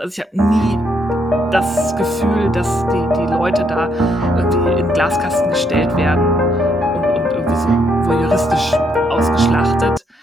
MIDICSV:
0, 0, Header, 1, 2, 480
1, 0, Start_track
1, 0, Key_signature, -3, "major"
1, 0, Tempo, 934579
1, 190, Time_signature, 4, 2, 24, 8
1, 667, Tempo, 892857
1, 2587, Tempo, 860832
1, 5432, End_track
2, 0, Start_track
2, 0, Title_t, "Grand piano"
2, 0, Program_c, 0, 0
2, 198, Note_on_c, 0, 39, 35
2, 286, Control_c, 0, 64, 127
2, 313, Note_on_c, 0, 46, 25
2, 437, Note_on_c, 0, 67, 24
2, 503, Note_off_c, 0, 46, 0
2, 563, Note_on_c, 0, 70, 25
2, 623, Note_off_c, 0, 67, 0
2, 677, Note_on_c, 0, 75, 32
2, 747, Note_off_c, 0, 70, 0
2, 800, Note_on_c, 0, 79, 35
2, 867, Note_off_c, 0, 75, 0
2, 921, Note_on_c, 0, 75, 31
2, 989, Note_off_c, 0, 79, 0
2, 1045, Note_on_c, 0, 70, 31
2, 1108, Note_off_c, 0, 75, 0
2, 1134, Note_off_c, 0, 39, 0
2, 1158, Note_on_c, 0, 39, 35
2, 1229, Note_off_c, 0, 70, 0
2, 1284, Note_on_c, 0, 46, 27
2, 1394, Note_on_c, 0, 67, 30
2, 1468, Note_off_c, 0, 46, 0
2, 1517, Note_on_c, 0, 70, 31
2, 1583, Note_off_c, 0, 67, 0
2, 1639, Note_on_c, 0, 75, 28
2, 1705, Note_off_c, 0, 70, 0
2, 1753, Note_on_c, 0, 79, 28
2, 1827, Note_off_c, 0, 75, 0
2, 1869, Note_on_c, 0, 75, 29
2, 1943, Note_off_c, 0, 79, 0
2, 1991, Note_on_c, 0, 70, 23
2, 2061, Note_off_c, 0, 75, 0
2, 2092, Note_off_c, 0, 39, 0
2, 2111, Note_off_c, 0, 70, 0
2, 2116, Note_on_c, 0, 34, 41
2, 2118, Control_c, 0, 64, 0
2, 2208, Control_c, 0, 64, 127
2, 2239, Note_on_c, 0, 41, 28
2, 2354, Note_on_c, 0, 68, 31
2, 2426, Note_off_c, 0, 41, 0
2, 2473, Note_on_c, 0, 72, 30
2, 2543, Note_off_c, 0, 68, 0
2, 2601, Note_on_c, 0, 74, 34
2, 2663, Note_off_c, 0, 72, 0
2, 2719, Note_on_c, 0, 80, 38
2, 2788, Note_off_c, 0, 74, 0
2, 2844, Note_on_c, 0, 74, 39
2, 2905, Note_off_c, 0, 80, 0
2, 2955, Note_on_c, 0, 72, 33
2, 3026, Note_off_c, 0, 74, 0
2, 3047, Note_off_c, 0, 34, 0
2, 3069, Note_on_c, 0, 34, 40
2, 3140, Note_off_c, 0, 72, 0
2, 3185, Note_on_c, 0, 41, 33
2, 3308, Note_on_c, 0, 68, 34
2, 3376, Note_off_c, 0, 41, 0
2, 3434, Note_on_c, 0, 72, 33
2, 3498, Note_off_c, 0, 68, 0
2, 3549, Note_on_c, 0, 74, 35
2, 3622, Note_off_c, 0, 72, 0
2, 3671, Note_on_c, 0, 80, 33
2, 3740, Note_off_c, 0, 74, 0
2, 3793, Note_on_c, 0, 74, 41
2, 3861, Note_off_c, 0, 80, 0
2, 3915, Note_on_c, 0, 72, 31
2, 3982, Note_off_c, 0, 74, 0
2, 4005, Note_off_c, 0, 34, 0
2, 4030, Note_off_c, 0, 72, 0
2, 4033, Note_on_c, 0, 39, 42
2, 4037, Control_c, 0, 64, 0
2, 4132, Control_c, 0, 64, 127
2, 4152, Note_on_c, 0, 46, 31
2, 4266, Note_on_c, 0, 67, 34
2, 4336, Note_off_c, 0, 46, 0
2, 4387, Note_on_c, 0, 70, 31
2, 4452, Note_off_c, 0, 67, 0
2, 4506, Note_on_c, 0, 75, 40
2, 4573, Note_off_c, 0, 70, 0
2, 4618, Note_on_c, 0, 79, 43
2, 4693, Note_off_c, 0, 75, 0
2, 4738, Note_on_c, 0, 75, 42
2, 4809, Note_off_c, 0, 79, 0
2, 4864, Note_on_c, 0, 70, 45
2, 4930, Note_off_c, 0, 75, 0
2, 4959, Note_off_c, 0, 39, 0
2, 4988, Note_on_c, 0, 39, 42
2, 5054, Note_off_c, 0, 70, 0
2, 5104, Note_on_c, 0, 46, 38
2, 5222, Note_on_c, 0, 67, 38
2, 5298, Note_off_c, 0, 46, 0
2, 5346, Note_on_c, 0, 70, 36
2, 5419, Note_off_c, 0, 67, 0
2, 5432, Note_off_c, 0, 39, 0
2, 5432, Note_off_c, 0, 70, 0
2, 5432, End_track
0, 0, End_of_file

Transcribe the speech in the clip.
Also ich habe nie das Gefühl, dass die, die Leute da irgendwie in Glaskasten gestellt werden und, und irgendwie so wo juristisch ausgeschlachtet,